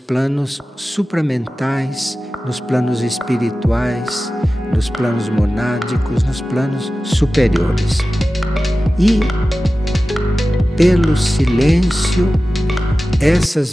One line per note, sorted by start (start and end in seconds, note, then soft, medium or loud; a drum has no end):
0.16 7.10 F#3 medium
0.16 7.10 G#3 medium
0.16 7.09 B3 medium
0.16 3.63 D#4 medium
0.16 7.10 G#4 medium
0.16 6.25 F#5 medium
0.60 finger snap medium
1.47 finger snap medium
2.34 finger snap medium
3.21 finger snap medium
3.64 7.09 C#4 medium
3.64 kick loud
4.08 finger snap loud
4.43 kick loud
4.73 kick loud
4.95 finger snap loud
5.38 kick loud
5.82 finger snap loud
5.95 kick medium
6.17 kick loud
7.12 13.46 G#1 medium
7.12 13.46 D#3 medium
7.12 13.46 F#3 medium
7.12 13.46 G#3 medium
7.12 13.46 B3 medium
7.12 13.46 F#4 medium
7.12 kick loud
7.34 closed hi-hat medium
7.56 finger snap medium
7.78 closed hi-hat medium
7.91 kick loud
7.91 closed hi-hat soft
8.00 cross-stick medium
8.13 closed hi-hat soft
8.21 8.44 C#5 medium
8.21 kick loud
8.21 closed hi-hat medium
8.35 closed hi-hat soft
8.43 finger snap loud
8.56 8.79 D#5 medium
8.56 cross-stick medium
8.65 closed hi-hat medium
8.86 kick loud
9.08 closed hi-hat medium
9.22 cross-stick soft
9.30 finger snap loud
9.43 kick medium
9.51 9.75 C#5 medium
9.51 closed hi-hat medium
9.65 kick loud
9.65 closed hi-hat soft
9.87 closed hi-hat soft
9.95 kick loud
9.95 cross-stick soft
9.95 closed hi-hat medium
10.09 10.32 G#4 medium
10.09 closed hi-hat soft
10.16 finger snap loud
10.38 10.48 B4 medium
10.38 closed hi-hat medium
10.54 10.58 B4 medium
10.60 kick loud
10.82 closed hi-hat medium
11.04 finger snap loud
11.26 closed hi-hat medium
11.39 kick loud
11.39 closed hi-hat soft
11.47 cross-stick soft
11.61 closed hi-hat soft
11.69 kick loud
11.69 closed hi-hat medium
11.83 closed hi-hat soft
11.91 finger snap loud
12.05 cross-stick soft
12.12 closed hi-hat medium
12.34 kick loud
12.56 closed hi-hat medium
12.70 cross-stick soft
12.77 finger snap loud
12.91 kick medium
12.99 closed hi-hat soft
13.13 kick loud
13.13 closed hi-hat soft
13.35 closed hi-hat soft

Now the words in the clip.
planos supramentais, nos planos espirituais, nos planos monádicos, nos planos superiores. E, pelo silêncio, essas